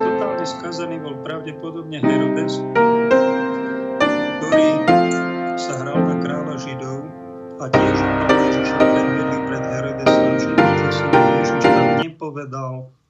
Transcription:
Already playing: F3 A3 C4 A4 C5
2.03 C3 G3 D#4
2.75 A#3 A#4
3.11 C4 C5
4.00 D4 D5
4.52 D#4 D#5
4.88 F3 A3 C4 F4 F5
5.95 F3 A3 C4
7.73 C2 G2 C4 D#4 G4 A#4 D#5
8.29 C4 D#4 G4 A#4 D5
8.80 C4 D#4 G4 A#4 D#5
10.06 C4 D#4 G4 A#4 D#5
10.58 G2 D3 D4 F4 G4 A#4 F5
11.13 D4 F4 G4 A#4 G5
11.64 D4 F4 G4 A#4 F5

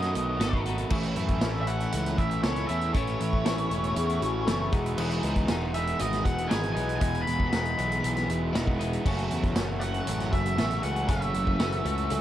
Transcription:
Already playing: F#2 B2 D#3 F#3 A3 B3 D#4 F#4 A4 D#5
0.02 snare, closed hi-hat
0.15 B1 A3 B3 F#4, closed hi-hat
0.40 G#1 D#3 F#3 A3 B3 D#4 F#4 A4, snare, closed hi-hat
0.53 kick
0.65 A3 B3 D#4 F#4 A4, closed hi-hat
0.69 F#3
0.78 closed hi-hat
0.90 A1 A2 E3 A3 C#4 E4, kick, crash
1.03 closed hi-hat
1.16 F#2 A3 C#4 E4, closed hi-hat
1.28 kick, closed hi-hat
1.41 A1 A2 E3 A3 C#4 E4, snare, closed hi-hat
1.61 E5
1.67 A3 C#4 E4 F#5, closed hi-hat
1.80 closed hi-hat
1.92 C#2 A2 E3 A3 C#4 E4, closed hi-hat
2.06 snare, closed hi-hat
2.17 A1 A3 C#4 E4 E5, kick, closed hi-hat
2.31 closed hi-hat
2.43 C#2 E3 A3 C#4 E4 C#5, snare, closed hi-hat
2.56 closed hi-hat
2.67 E2 A3 C#4 E4 E5, closed hi-hat
2.81 closed hi-hat
2.93 A1 A2 E3 A3 C#4 E4 C#5, kick, closed hi-hat
3.07 closed hi-hat
3.20 A1 A3 C#4 E4, closed hi-hat
3.33 kick
3.44 A1 A2 E3 A3 C#4 E4 A4, snare, closed hi-hat
3.58 closed hi-hat
3.70 E1 A3 C#4 E4, closed hi-hat
3.84 closed hi-hat
3.95 E2 A2 E3 A3 C#4 E4 G#4, closed hi-hat
4.09 closed hi-hat
4.21 A1 A3 C#4 E4 F#4, closed hi-hat
4.45 F#1 E3 A3 C#4 E4 A4, snare, closed hi-hat
4.71 E1 E2 B2 E3 G#3 B3 D#4 G#4, kick, closed hi-hat
4.86 closed hi-hat
4.97 E1 E2 B2 E3 G#3 B3 D#4, crash
5.11 closed hi-hat
5.23 C#2 E3 G#3 B3, closed hi-hat
5.36 kick, closed hi-hat
5.48 E1 E3 G#3 B3 D#4, snare, closed hi-hat
5.74 E3 G#3 B3 D#4 E5, closed hi-hat
5.87 closed hi-hat
5.99 G#1 E2 B2 E3 G#3 B3 D#5, closed hi-hat
6.13 snare, closed hi-hat
6.25 E1 E3 G#3 B3 F#5, kick, closed hi-hat
6.38 closed hi-hat
6.48 G#1 E3 G#3 B3 G#5, snare, closed hi-hat
6.52 D#4
6.63 closed hi-hat
6.72 B1 B3 D#4 G#5, closed hi-hat
6.77 E3 G#3
6.89 closed hi-hat
6.96 G#5
7.01 E1 E2 B2 E3 G#3 B3 D#4, kick, closed hi-hat
7.15 closed hi-hat
7.22 B5
7.26 E1 E3 G#3 B3, closed hi-hat
7.40 kick
7.48 B5
7.52 E1 E3 G#3 B3 D#4, snare, closed hi-hat
7.65 closed hi-hat
7.77 B1 E3 G#3 B3 D#4, closed hi-hat
7.92 closed hi-hat
8.02 B1 E2 B2 E3 G#3 B3, closed hi-hat
8.17 snare, closed hi-hat
8.29 E1 E3 G#3 B3, closed hi-hat
8.54 E1 E3 G#3 B3 D#4, snare, closed hi-hat
8.67 kick
8.79 E3 G#3 B3 D#4 E4, closed hi-hat
8.93 closed hi-hat
9.04 F#1 F#2 C#3 E3 F#3 A3 C#4 F#4, kick, crash
9.18 closed hi-hat
9.30 E2 F#3 A3 C#4 F#4, closed hi-hat
9.44 kick, closed hi-hat
9.56 F#1 F#2 C#3 E3 A3 C#4, snare, closed hi-hat
9.81 E3 F#3 A3 C#4 F#4 F#5, closed hi-hat
9.94 closed hi-hat
10.07 A1 F#2 C#3 F#3 A3 C#4 F#4, closed hi-hat
10.20 snare, closed hi-hat
10.32 F#1 F#3 A3 C#4 F#4 E5, kick, closed hi-hat
10.46 closed hi-hat
10.56 A1 C#3 E3 F#3 A3 C#4 F#4, snare, closed hi-hat
10.71 closed hi-hat
10.82 C#2 E3 F#3 A3 C#4 F#4 F#5, closed hi-hat
10.96 closed hi-hat
11.08 F#1 F#2 C#3 E3 F#3 A3 C#4 F#4 E5, kick, closed hi-hat
11.22 closed hi-hat
11.34 F#1 F#3 A3 C#4 F#4, closed hi-hat
11.47 kick
11.58 F#1 F#2 C#3 E3 A3 C#4 B4, snare, closed hi-hat
11.72 closed hi-hat
11.84 C#2 E3 F#3 A3 C#4 F#4, closed hi-hat
11.98 closed hi-hat
12.10 C#2 F#2 C#3 F#3 A3 C#4 F#4 A4, closed hi-hat

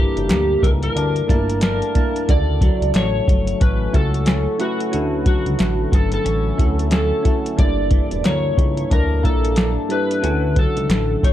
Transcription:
Already playing: G2 E3 A#3 D4 E4 G4 A4 A#4
0.17 F#1, closed hi-hat
0.29 D2 A#3, snare, clap, closed hi-hat
0.63 C#2 E3 A#4, kick, closed hi-hat
0.83 A#4, closed hi-hat
0.95 D2 D4, closed hi-hat
1.16 closed hi-hat
1.27 G1 A3 A#3 D4 E4 A5, kick, snare, closed hi-hat
1.34 A#3
1.50 closed hi-hat
1.61 D4 A#4, snare, clap, closed hi-hat
1.82 closed hi-hat
1.94 A#3 D4 E4 A5, kick, closed hi-hat
2.16 closed hi-hat
2.28 D2 C#3 E4 F#4 A4 D5, kick, closed hi-hat
2.61 F#3, kick, closed hi-hat
2.81 C#2, closed hi-hat
2.94 A1 A3 C#5, snare, clap, closed hi-hat
3.28 G1 F#3, kick, closed hi-hat
3.47 closed hi-hat
3.61 A1 C#4 B4, kick, closed hi-hat
3.93 C#2 A3 C#4 E4 F#4 A4, kick, closed hi-hat
4.14 closed hi-hat
4.26 C#4, snare, clap, closed hi-hat
4.58 A3 C#4 E4 F#4 B4, closed hi-hat
4.80 closed hi-hat
4.92 D2 D3 C#4 E4 F#4 A4, closed hi-hat
5.26 F#3 F#4, kick, closed hi-hat
5.46 C#2, closed hi-hat
5.59 A1 A3, snare, clap, closed hi-hat
5.92 G1 F#3 A4, kick, closed hi-hat
6.12 A4, closed hi-hat
6.24 A1 C#4, closed hi-hat
6.58 D2 A3 C#4 E4 F#4 A4, kick, closed hi-hat
6.79 closed hi-hat
6.91 C#4 A4, snare, clap, closed hi-hat
7.23 A3 C#4 E4 F#4 A4, kick, closed hi-hat
7.46 closed hi-hat
7.57 G1 G2 A#3 D4 E4 A4 D5, kick, closed hi-hat
7.91 E3, kick, closed hi-hat
8.11 E1, closed hi-hat
8.24 D2 A#3 C#5, snare, clap, closed hi-hat
8.57 C#2 E3, kick, closed hi-hat
8.77 closed hi-hat
8.91 D2 D4 A#4, kick, closed hi-hat
9.23 A#1 A#3 D4 E4 A4, kick, closed hi-hat
9.45 closed hi-hat
9.56 D4, snare, clap, closed hi-hat
9.89 G3 D4 E4 A4 B4, closed hi-hat
10.11 closed hi-hat
10.21 D2 D3 C#4 E4 F#4 G#4, closed hi-hat
10.30 A4
10.56 F#3 A4, kick, closed hi-hat
10.77 C#2, closed hi-hat
10.90 A1, snare, clap, closed hi-hat
11.23 G1 F#3 C#5, kick, closed hi-hat

